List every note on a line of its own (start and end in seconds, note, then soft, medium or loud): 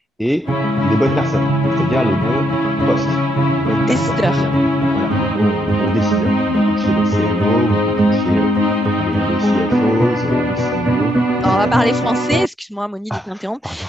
0.47 0.57 C#3 medium
0.47 0.57 C#3 soft
0.47 0.76 C#4 soft
0.47 0.76 E4 soft
0.64 0.72 G#3 soft
0.77 0.85 C#3 soft
0.77 1.05 C#4 soft
0.77 0.86 C#4 soft
0.77 1.05 E4 soft
1.06 1.15 C#3 medium
1.06 1.14 C#3 soft
1.06 1.33 C#4 soft
1.06 1.33 E4 soft
1.21 1.30 E3 soft
1.34 1.42 C#3 soft
1.34 1.43 G#3 soft
1.34 1.62 C#4 soft
1.34 1.62 E4 soft
1.49 1.58 C#3 medium
1.63 1.72 C#3 soft
1.63 1.72 E3 soft
1.63 1.91 C#4 soft
1.63 1.91 E4 soft
1.78 1.87 E3 soft
1.92 2.01 C#3 medium
1.92 2.01 C#3 soft
1.92 2.20 C#4 soft
1.92 2.19 E4 soft
2.06 2.15 G#3 soft
2.20 2.30 C#3 soft
2.20 2.30 E3 soft
2.20 2.49 C#4 soft
2.20 2.48 E4 soft
2.35 2.44 C#3 medium
2.49 2.59 C#3 soft
2.49 2.78 C#4 soft
2.49 2.59 C#4 soft
2.49 2.77 E4 soft
2.65 2.74 G#3 soft
2.78 2.88 C#3 medium
2.78 2.88 C#3 soft
2.78 3.06 C#4 soft
2.78 3.05 E4 soft
2.94 3.02 G#3 soft
3.07 3.16 C#3 soft
3.07 3.35 C#4 soft
3.07 3.17 C#4 soft
3.07 3.35 E4 soft
3.36 3.45 C#3 medium
3.36 3.45 C#3 soft
3.36 3.64 C#4 soft
3.36 3.65 E4 soft
3.51 3.60 E3 soft
3.65 3.74 C#3 soft
3.65 3.75 G#3 soft
3.65 3.94 C#4 soft
3.65 3.94 E4 soft
3.81 3.89 C#3 medium
3.95 4.03 C#3 soft
3.95 4.04 E3 soft
3.95 4.23 C#4 soft
3.95 4.24 E4 soft
4.10 4.18 E3 soft
4.24 4.32 C#3 medium
4.24 4.33 C#3 soft
4.24 4.52 C#4 soft
4.24 4.52 E4 soft
4.38 4.46 G#3 soft
4.52 4.61 C#3 soft
4.52 4.61 E3 soft
4.52 4.81 C#4 soft
4.52 4.81 E4 soft
4.67 4.75 C#3 medium
4.82 4.90 C#3 soft
4.82 4.90 C#4 soft
4.82 5.10 C#4 soft
4.82 5.10 E4 soft
4.96 5.05 G#3 soft
5.10 5.19 G#2 soft
5.10 5.19 G#3 medium
5.10 5.39 C4 soft
5.10 5.38 D#4 soft
5.25 5.33 D#4 soft
5.39 5.48 G#2 soft
5.39 5.67 C4 soft
5.39 5.67 D#4 soft
5.39 5.48 G#4 soft
5.68 5.77 G#2 soft
5.68 5.76 G#3 medium
5.68 5.96 C4 soft
5.68 5.96 D#4 soft
5.82 5.91 C4 soft
5.97 6.06 G#2 soft
5.97 6.24 C4 soft
5.97 6.06 D#4 soft
5.97 6.24 D#4 soft
6.11 6.20 G#3 medium
6.25 6.34 G#2 soft
6.25 6.34 C4 soft
6.25 6.53 C4 soft
6.25 6.53 D#4 soft
6.40 6.49 C4 medium
6.54 6.63 G#2 soft
6.54 6.63 G#3 medium
6.54 6.81 C4 soft
6.54 6.81 D#4 soft
6.68 6.77 D#4 soft
6.82 6.92 G#2 soft
6.82 7.10 C4 soft
6.82 6.92 C4 soft
6.82 7.10 D#4 soft
6.98 7.06 G#3 medium
7.12 7.20 G#2 soft
7.12 7.39 C4 soft
7.12 7.39 D#4 soft
7.12 7.21 G#4 soft
7.27 7.35 D#4 soft
7.40 7.48 G#2 soft
7.40 7.50 G#3 medium
7.40 7.69 C4 soft
7.40 7.69 D#4 soft
7.56 7.64 D#4 soft
7.69 7.77 G#2 soft
7.69 7.96 C4 soft
7.69 7.96 D#4 soft
7.69 7.79 G#4 medium
7.98 8.06 G#2 soft
7.98 8.07 G#3 medium
7.98 8.25 C4 soft
7.98 8.25 D#4 soft
8.14 8.22 C4 soft
8.26 8.35 G#2 soft
8.26 8.55 C4 soft
8.26 8.55 D#4 soft
8.26 8.37 D#4 soft
8.43 8.51 G#3 medium
8.56 8.64 G#2 soft
8.56 8.84 C4 soft
8.56 8.65 C4 medium
8.56 8.85 D#4 soft
8.71 8.80 C4 medium
8.85 8.93 G#2 soft
8.85 8.94 G#3 medium
8.85 9.13 C4 soft
8.85 9.14 D#4 soft
9.00 9.09 D#4 soft
9.13 9.21 G#2 medium
9.13 9.23 C4 soft
9.13 9.42 C4 soft
9.13 9.42 D#4 soft
9.29 9.37 G#3 medium
9.42 9.50 G#2 soft
9.42 9.71 C4 soft
9.42 9.71 D#4 soft
9.42 9.52 G#4 soft
9.58 9.66 D#4 soft
9.71 9.79 B2 soft
9.71 9.99 B3 soft
9.71 9.81 B3 medium
9.71 9.99 D4 soft
9.86 9.95 F#4 soft
10.00 10.08 B2 soft
10.00 10.28 B3 soft
10.00 10.28 D4 soft
10.00 10.09 B4 medium
10.29 10.37 B2 soft
10.29 10.38 B3 medium
10.29 10.57 B3 soft
10.29 10.57 D4 soft
10.43 10.52 D4 soft
10.57 10.66 B2 soft
10.57 10.85 B3 soft
10.57 10.85 D4 soft
10.57 10.66 F#4 soft
10.72 10.81 B3 medium
10.86 10.95 B2 soft
10.86 11.14 B3 soft
10.86 10.95 D4 soft
10.86 11.14 D4 soft
11.00 11.09 D4 medium
11.15 11.23 B2 soft
11.15 11.24 B3 medium
11.15 11.43 B3 soft
11.15 11.43 D4 soft
11.30 11.39 F#4 soft
11.44 11.53 B2 soft
11.44 11.71 B3 soft
11.44 11.71 D4 soft
11.44 11.53 D4 medium
11.59 11.67 B3 medium
11.72 11.81 B2 soft
11.72 12.01 B3 soft
11.72 12.01 D4 soft
11.72 11.82 B4 soft
11.87 11.96 F#4 medium
12.02 12.10 B2 soft
12.02 12.11 B3 medium
12.02 12.30 B3 soft
12.02 12.30 D4 soft
12.16 12.25 F#4 soft
12.31 12.39 B2 soft
12.31 12.46 B3 soft
12.31 12.46 D4 soft
12.31 12.40 B4 medium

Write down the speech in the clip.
et les bonnes personnes, c'est-à-dire les bons postes, les bonnes personnes, voilà, les bons, les bons décideurs. Vous pouvez toucher le CMO, vous pouvez toucher euh, les, les, CFOs, les CEO. on va parler français, excuse-moi Monique de ah, t'interrompre.